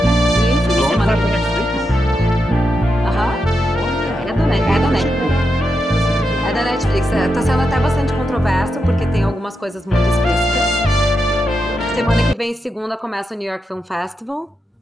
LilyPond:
<<
  \new Staff \with { instrumentName = "Trumpet" } { \time 4/4 \key bes \major \tempo 4 = 97 d''4 d''8 bes'4. a'4 | g'8 f'8 g'8 a'8 bes'8 r8 a'4 | c''4 d''4 c''8 a'8 g'4 | a'4. r2 r8 |
d''8 f''4 d''8 d''8 c''8 bes'8 c''8 | }
  \new Staff \with { instrumentName = "Reed electric piano" } { \time 4/4 \key bes \major <f bes des' d' a''>1 | <f bes d' a''>2.~ <f bes d' a''>8 <f c' ees' aes' a'>8~ | <f c' ees' aes' a'>2.~ <f c' ees' aes' a'>8 <f c' ees' a'>8~ | <f c' ees' a'>2. r4 |
r1 | }
  \new Staff \with { instrumentName = "Clean electric guitar" } { \time 4/4 \key bes \major <bes, f a d'>8 <bes, f a d'>8 <bes, f a d'>16 <f a d'>8 <f d'>8 <f a d'>16 <f d'>8 <bes, f a d'>8 <bes, f a d'>16 <f a d'>16 | <bes, f a d'>8 <bes, f a d'>8 <bes, f a d'>16 <f a d'>8 <f a d'>8 <f a d'>16 <bes, f a d'>8 <f a d'>8 <f, ees a c'>16 <ees a c'>16 | <f, ees a c'>8 <f, ees a c'>8 <f, ees a c'>16 <ees a c'>8 <ees a c'>8 <ees a c'>16 <f, ees a c'>8 <f, ees a c'>8 <f, ees a c'>16 <ees a c'>16 | <f, ees a c'>8 <f, ees a c'>8 <f, ees a c'>16 <ees a c'>8 <ees a c'>8 <ees a c'>16 <f, ees a c'>8 r4 |
<bes, f a d'>8 <bes, f a d'>8 <bes, f a d'>8 <bes, f a d'>16 <f a d'>8 <f a d'>16 <f a d'>8 <bes, f a d'>16 <f a d'>8 <f a d'>16 | }
  \new Staff \with { instrumentName = "Fingered electric bass" } { \clef bass \time 4/4 \key bes \major bes,,8 bes,,4 a,,4. c,8 a,,8 | bes,,8 bes,,4 f,,4. a,,8 f,,8~ | f,,8 f,,4 a,,4. g,,8 e,,8 | f,,8 f,,4 f,,8 r16 f,16 f,,16 a,,16 r4 |
bes,,4. g,,4 a,,4 a,,8 | }
>>